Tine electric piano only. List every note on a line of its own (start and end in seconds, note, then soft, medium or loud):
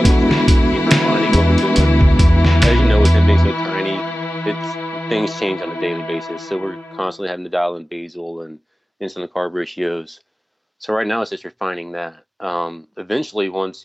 0.03 1.28 G#3 medium
0.03 1.29 B3 medium
0.07 1.30 D4 medium
0.07 1.31 F#4 medium
1.31 3.42 G#3 medium
1.31 3.43 B3 medium
1.35 3.44 D4 medium
1.35 3.45 B4 medium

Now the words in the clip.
it's just to keep refining what we're doing. As you know, with him being so tiny, it's things change on a daily basis. So we're constantly having to dial in basal and insulin carb ratios. So right now it's just refining that. Um, eventually, once